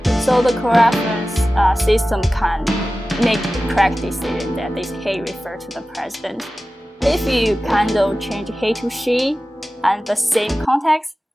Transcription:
0.05 1.33 A1 loud
0.05 0.67 F3 medium
0.05 0.68 A3 medium
0.05 0.68 D4 medium
0.05 0.68 A4 medium
0.05 kick loud
0.05 open hi-hat medium
0.31 snare soft
0.48 closed hi-hat medium
0.71 3.48 F3 medium
0.71 3.49 A3 medium
0.71 3.50 D4 medium
0.71 snare medium
0.76 3.51 A4 loud
0.92 snare loud
0.92 closed hi-hat medium
1.36 1.76 B1 loud
1.36 closed hi-hat medium
1.80 2.19 A1 medium
1.80 closed hi-hat medium
2.23 3.50 E1 medium
2.23 kick loud
2.23 closed hi-hat medium
2.67 snare loud
2.67 closed hi-hat medium
3.10 snare medium
3.10 closed hi-hat medium
3.22 snare medium
3.22 closed hi-hat medium
3.34 snare medium
3.34 closed hi-hat medium
3.43 snare medium
3.43 closed hi-hat medium
3.52 6.98 A1 medium
3.52 4.15 E3 medium
3.52 4.15 B3 medium
3.52 4.16 C4 medium
3.52 4.16 A4 medium
3.52 closed hi-hat medium
3.78 closed hi-hat soft
3.97 closed hi-hat medium
4.18 6.95 E3 medium
4.18 6.96 B3 medium
4.18 6.97 C4 medium
4.18 snare soft
4.24 6.98 A4 medium
4.40 closed hi-hat medium
4.83 closed hi-hat medium
5.27 closed hi-hat medium
5.71 closed hi-hat medium
5.95 closed hi-hat soft
6.14 closed hi-hat medium
6.40 snare soft
6.58 closed hi-hat medium
7.00 10.46 A1 medium
7.00 7.63 E3 medium
7.00 7.63 B3 medium
7.00 7.63 C4 medium
7.00 7.64 A4 medium
7.00 open hi-hat medium
7.27 snare soft
7.46 closed hi-hat medium
7.66 10.43 E3 medium
7.66 10.44 B3 medium
7.66 10.45 C4 medium
7.70 10.46 A4 medium
7.70 snare soft
7.88 closed hi-hat medium
8.31 closed hi-hat medium
8.75 closed hi-hat medium
9.19 closed hi-hat medium
9.63 closed hi-hat medium
10.06 closed hi-hat medium
10.32 snare soft
10.47 10.66 A1 medium
10.47 10.66 E3 medium
10.47 10.66 B3 medium
10.47 10.66 D4 medium
10.47 10.66 G#4 medium
10.47 closed hi-hat medium

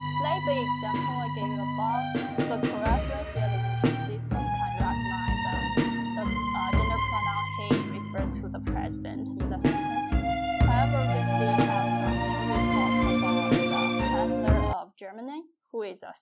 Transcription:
0.00 2.82 G2 medium
0.00 0.92 D3 soft
0.00 0.44 B3 soft
0.00 1.90 B5 medium
0.45 1.40 B3 soft
0.93 2.82 D3 soft
0.93 snare soft
1.42 2.37 B3 soft
1.42 1.86 D#5 medium
1.90 2.35 F5 medium
1.90 2.36 G5 medium
2.15 snare medium
2.38 2.85 B3 soft
2.38 3.36 D#5 medium
2.38 2.83 G5 medium
2.38 snare medium
2.63 snare medium
2.86 6.70 D#2 medium
2.86 kick loud
2.86 floor tom medium
2.86 crash medium
3.35 5.24 A#2 soft
3.35 3.83 G5 medium
3.82 5.72 D#3 soft
3.82 4.04 G5 medium
3.82 snare medium
4.31 5.26 G3 soft
4.31 4.77 G#5 medium
4.31 floor tom medium
4.80 5.75 A#3 soft
4.80 6.26 A#5 medium
4.80 kick medium
4.80 floor tom medium
5.27 6.24 G3 soft
5.27 kick medium
5.52 floor tom medium
5.76 6.70 A#3 medium
5.76 snare medium
6.25 6.72 G3 soft
6.25 8.15 C6 medium
6.25 floor tom medium
6.73 10.57 G#2 medium
6.73 floor tom loud
7.22 9.12 D#3 soft
7.71 9.60 G#3 soft
7.71 snare medium
8.18 9.14 C4 soft
8.18 floor tom medium
8.67 9.63 D#4 soft
8.67 kick medium
8.67 floor tom medium
9.15 10.10 C4 soft
9.40 floor tom medium
9.64 10.58 D#4 medium
9.64 10.10 G#5 medium
9.64 snare medium
10.11 10.59 C4 soft
10.11 11.10 F5 medium
10.11 kick medium
10.11 floor tom medium
10.60 14.44 A#2 medium
10.60 14.44 A#3 medium
10.60 14.44 D4 medium
10.60 14.44 F4 medium
10.60 12.52 D5 medium
10.60 kick loud
10.60 floor tom loud
11.09 12.98 F3 soft
11.09 12.07 G#5 medium
11.57 13.47 A#3 medium
11.57 snare medium
12.06 13.01 D4 soft
12.06 12.55 A#5 medium
12.06 floor tom medium
12.54 13.50 F4 medium
12.54 14.46 C5 medium
12.54 13.04 C6 loud
12.54 kick medium
12.54 floor tom medium
13.02 13.98 D4 medium
13.02 13.52 D6 medium
13.02 kick medium
13.51 14.45 F4 medium
13.51 13.97 D6 loud
13.51 snare loud
13.99 14.46 D4 soft
13.99 14.21 A#5 medium
13.99 floor tom medium
14.47 14.73 G#2 medium
14.47 14.73 C4 medium
14.47 14.73 D#4 medium
14.47 14.73 G#4 medium
14.47 14.73 D#5 medium
14.47 14.73 C6 medium
14.47 floor tom loud

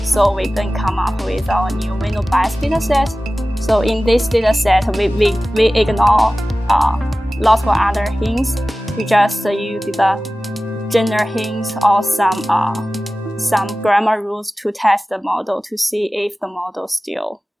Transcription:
0.00 4.29 A1 medium
0.00 4.31 A2 medium
0.00 0.12 A3 medium
0.00 4.31 A3 medium
0.00 0.79 E4 medium
0.00 5.33 G4 medium
0.00 6.81 C5 medium
0.13 0.22 C4 medium
0.25 kick loud
0.25 closed hi-hat soft
0.45 0.55 A3 medium
0.45 closed hi-hat soft
0.45 claves medium
0.56 0.75 A3 medium
0.56 closed hi-hat medium
0.88 1.01 E4 medium
0.88 kick loud
0.88 closed hi-hat soft
0.88 low conga medium
0.88 claves soft
1.07 1.18 A3 medium
1.07 closed hi-hat soft
1.19 1.32 C4 medium
1.19 snare loud
1.19 closed hi-hat medium
1.38 kick loud
1.38 kick medium
1.38 closed hi-hat medium
1.46 kick medium
1.50 1.69 A3 medium
1.50 claves soft
1.70 1.81 A3 medium
1.70 closed hi-hat medium
1.82 closed hi-hat medium
2.01 2.09 E4 medium
2.01 kick medium
2.04 kick medium
2.07 kick medium
2.10 kick medium
2.13 2.31 A3 medium
2.13 kick medium
2.13 claves medium
2.17 kick medium
2.22 kick medium
2.27 kick loud
2.32 2.40 C4 medium
2.32 closed hi-hat soft
2.44 snare loud
2.44 closed hi-hat medium
2.63 2.74 A3 medium
2.63 kick loud
2.63 claves soft
2.71 2.94 A3 medium
2.71 closed hi-hat soft
2.71 low conga medium
2.71 claves soft
2.82 claves soft
2.95 closed hi-hat soft
3.06 3.20 E4 medium
3.06 kick medium
3.06 closed hi-hat medium
3.26 3.37 A3 medium
3.26 claves medium
3.38 3.51 C4 medium
3.38 closed hi-hat soft
3.57 closed hi-hat soft
3.69 3.87 A3 medium
3.69 kick loud
3.69 snare loud
3.69 closed hi-hat medium
3.88 4.00 A3 medium
3.88 closed hi-hat medium
3.88 claves medium
4.20 4.28 E4 medium
4.20 closed hi-hat medium
4.31 6.79 A#1 medium
4.31 6.81 A#2 medium
4.31 4.50 A#3 medium
4.31 kick loud
4.31 closed hi-hat medium
4.31 claves soft
4.36 claves soft
4.41 claves soft
4.46 claves soft
4.51 4.59 D4 medium
4.51 claves soft
4.54 claves soft
4.57 claves soft
4.60 claves soft
4.66 7.83 A#3 medium
4.82 4.93 A#3 medium
4.82 kick loud
4.82 closed hi-hat medium
4.94 5.12 A#3 medium
4.94 snare loud
4.94 closed hi-hat medium
4.94 claves medium
5.13 7.74 D4 medium
5.25 5.39 F4 medium
5.25 closed hi-hat soft
5.28 closed hi-hat soft
5.32 closed hi-hat soft
5.35 closed hi-hat soft
5.41 5.56 A#3 medium
5.41 kick loud
5.41 closed hi-hat soft
5.44 closed hi-hat soft
5.56 5.70 D4 medium
5.56 closed hi-hat medium
5.56 claves medium
5.88 6.06 A#3 medium
5.88 low conga medium
5.97 closed hi-hat soft
6.07 6.18 A#3 medium
6.07 kick loud
6.07 closed hi-hat soft
6.07 claves medium
6.19 snare loud
6.19 closed hi-hat medium
6.38 6.46 F4 medium
6.38 closed hi-hat medium
6.50 6.68 A#3 medium
6.50 kick medium
6.69 6.78 D4 medium
6.69 closed hi-hat medium
6.69 claves medium
6.81 8.69 C2 medium
6.81 9.31 C3 medium
6.81 closed hi-hat medium
7.01 7.11 C4 medium
7.10 9.31 G3 medium
7.10 7.31 C4 medium
7.10 kick loud
7.10 closed hi-hat soft
7.32 closed hi-hat medium
7.32 claves medium
7.44 7.57 G4 medium
7.44 snare loud
7.44 closed hi-hat medium
7.63 7.75 C4 medium
7.75 7.89 E4 medium
7.75 kick loud
7.75 closed hi-hat soft
7.75 low conga medium
7.75 claves medium
7.95 10.48 E4 medium
7.95 13.88 C5 medium
7.95 closed hi-hat medium
8.06 8.24 C4 medium
8.06 closed hi-hat medium
8.26 8.37 C4 medium
8.26 kick loud
8.38 closed hi-hat soft
8.38 claves medium
8.57 8.65 C5 medium
8.57 closed hi-hat medium
8.69 8.82 G4 medium
8.69 snare loud
8.69 closed hi-hat medium
8.88 8.96 C5 medium
8.88 closed hi-hat medium
8.88 low conga medium
9.00 9.08 C3 medium
9.00 claves medium
9.10 closed hi-hat soft
9.19 9.24 C4 medium
9.31 13.88 A2 medium
9.31 closed hi-hat medium
9.50 9.61 A3 medium
9.57 13.88 G4 medium
9.62 9.81 A3 medium
9.82 13.88 A3 medium
9.82 closed hi-hat medium
9.94 10.07 E4 medium
9.94 closed hi-hat medium
10.13 10.24 A3 medium
10.25 10.39 C4 medium
10.25 closed hi-hat soft
10.44 closed hi-hat soft
10.56 10.75 A3 medium
10.56 closed hi-hat medium
10.76 10.87 A3 medium
11.07 11.15 E4 medium
11.07 closed hi-hat soft
11.19 11.37 A3 medium
11.19 closed hi-hat medium
11.38 11.46 C4 medium
11.38 closed hi-hat soft
11.44 closed hi-hat medium
11.69 11.80 A3 medium
11.69 closed hi-hat medium
11.81 12.00 A3 medium
11.81 closed hi-hat medium
12.12 12.26 E4 medium
12.32 12.43 A3 medium
12.32 closed hi-hat soft
12.35 closed hi-hat soft
12.38 closed hi-hat soft
12.41 12.57 C4 medium
12.41 closed hi-hat soft
12.44 closed hi-hat medium
12.75 12.93 A3 medium
12.75 closed hi-hat soft
12.94 13.06 A3 medium
12.94 closed hi-hat soft
13.06 closed hi-hat medium
13.26 13.34 E4 medium
13.37 13.56 A3 medium
13.57 13.65 C4 medium
13.57 closed hi-hat soft
13.69 closed hi-hat medium

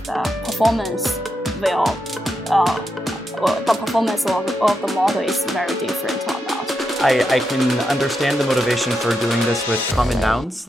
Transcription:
0.00 0.22 F#2 medium
0.00 0.22 F#3 medium
0.00 0.22 C#4 medium
0.00 0.22 A4 medium
0.00 0.17 C#5 medium
0.00 riser medium
0.05 open hi-hat medium
0.15 cross-stick soft
0.25 1.84 B2 medium
0.25 1.84 F#3 medium
0.25 1.84 D4 medium
0.25 1.84 B4 medium
0.25 0.98 D5 medium
0.25 kick medium
0.25 snare medium
0.25 closed hi-hat medium
0.45 closed hi-hat soft
0.49 closed hi-hat medium
0.52 closed hi-hat medium
0.65 kick medium
0.65 snare medium
0.65 closed hi-hat medium
0.85 closed hi-hat medium
1.05 1.58 B4 medium
1.05 kick medium
1.05 snare medium
1.05 closed hi-hat medium
1.26 cross-stick medium
1.26 closed hi-hat medium
1.46 kick medium
1.46 snare medium
1.46 closed hi-hat medium
1.66 3.39 A4 medium
1.66 cross-stick medium
1.66 open hi-hat medium
1.86 3.45 A2 medium
1.86 3.45 E3 medium
1.86 6.65 C#4 medium
1.86 3.45 A4 medium
1.86 kick medium
1.86 snare medium
1.86 closed hi-hat medium
2.06 closed hi-hat soft
2.10 closed hi-hat medium
2.13 cross-stick medium
2.13 closed hi-hat medium
2.26 kick medium
2.26 snare medium
2.26 closed hi-hat medium
2.46 closed hi-hat medium
2.66 kick medium
2.66 snare medium
2.66 closed hi-hat medium
2.77 cross-stick medium
2.87 closed hi-hat soft
2.97 cross-stick medium
3.07 kick medium
3.07 snare medium
3.07 closed hi-hat medium
3.27 open hi-hat medium
3.37 cross-stick soft
3.47 6.66 F#2 medium
3.47 8.26 F#3 medium
3.47 6.66 A4 medium
3.47 4.20 C#5 medium
3.47 kick medium
3.47 snare medium
3.47 closed hi-hat medium
3.67 snare medium
3.67 closed hi-hat soft
3.71 closed hi-hat medium
3.74 closed hi-hat medium
3.87 kick medium
3.87 snare medium
3.87 closed hi-hat medium
4.07 snare medium
4.07 closed hi-hat soft
4.28 5.00 C#5 medium
4.28 kick loud
4.28 snare medium
4.28 closed hi-hat medium
4.48 snare medium
4.48 closed hi-hat soft
4.68 kick loud
4.68 snare medium
4.68 closed hi-hat medium
4.88 snare medium
4.88 open hi-hat medium
5.08 5.81 C#5 medium
5.08 kick medium
5.08 snare medium
5.08 closed hi-hat medium
5.28 snare medium
5.28 closed hi-hat soft
5.32 closed hi-hat medium
5.35 closed hi-hat medium
5.48 kick loud
5.48 snare medium
5.48 closed hi-hat medium
5.69 snare medium
5.69 closed hi-hat soft
5.89 6.61 C#5 medium
5.89 kick loud
5.89 snare medium
5.89 closed hi-hat medium
6.09 snare medium
6.09 closed hi-hat soft
6.29 kick loud
6.29 snare medium
6.29 closed hi-hat medium
6.49 snare medium
6.49 open hi-hat medium
6.69 8.29 B2 medium
6.69 8.29 D4 medium
6.69 8.29 B4 medium
6.69 7.08 C#5 medium
6.69 kick medium
6.69 snare medium
6.69 closed hi-hat medium
6.80 snare medium
6.89 snare medium
6.89 closed hi-hat soft
6.93 closed hi-hat medium
6.96 snare medium
6.96 closed hi-hat medium
7.09 7.48 C#5 medium
7.09 kick loud
7.09 snare loud
7.09 closed hi-hat medium
7.20 snare medium
7.30 snare medium
7.30 closed hi-hat medium
7.40 snare medium
7.50 7.88 C#5 loud
7.50 kick medium
7.50 snare medium
7.50 closed hi-hat medium
7.60 snare medium
7.70 snare medium
7.70 closed hi-hat medium
7.80 snare medium
7.90 8.29 C#5 loud
7.90 kick loud
7.90 snare loud
7.90 closed hi-hat medium
8.00 snare medium
8.10 snare medium
8.10 open hi-hat medium
8.21 snare medium
8.30 9.10 A2 medium
8.30 9.90 E3 medium
8.30 9.10 C#4 medium
8.30 9.10 A4 medium
8.30 8.49 C#5 loud
8.30 kick loud
8.30 snare loud
8.30 closed hi-hat medium
8.41 snare medium
8.50 8.69 C#5 loud
8.50 snare loud
8.50 closed hi-hat soft
8.54 closed hi-hat medium
8.57 snare loud
8.57 closed hi-hat medium
8.70 8.89 C#5 loud
8.70 kick loud
8.70 snare loud
8.70 closed hi-hat medium
8.81 snare medium
8.91 9.09 C#5 loud
8.91 snare loud
8.91 open hi-hat medium
9.01 snare medium
9.11 9.90 E2 medium
9.11 9.91 B3 medium
9.11 9.90 G#4 medium
9.11 9.29 C#5 loud
9.11 kick loud
9.11 snare loud
9.11 closed hi-hat medium
9.11 reverse cymbal medium
9.21 snare medium
9.31 9.50 C#5 loud
9.31 snare loud
9.31 closed hi-hat medium
9.41 snare loud
9.41 closed hi-hat soft
9.91 10.30 F#1 loud
9.91 10.45 F#3 medium
9.91 10.45 C#4 medium
9.91 10.45 G#4 medium
9.91 10.45 A4 medium
9.91 kick loud
9.91 crash loud
9.91 sub drop medium
10.11 closed hi-hat medium
10.22 closed hi-hat soft

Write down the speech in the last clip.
the performance will uh the performance of, of the model is very different or not. I, I can understand the motivation for doing this with common nouns.